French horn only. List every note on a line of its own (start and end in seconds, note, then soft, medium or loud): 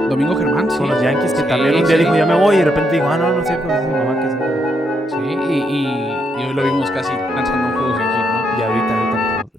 0.00 0.89 A3 medium
0.90 1.57 B3 medium
1.60 3.38 G#3 medium
3.69 4.36 C4 medium
4.40 5.14 D#4 medium
5.12 6.21 C#4 soft
6.58 7.31 C#4 soft
7.29 8.00 B3 medium
7.98 8.68 A3 soft
8.69 9.43 A3 medium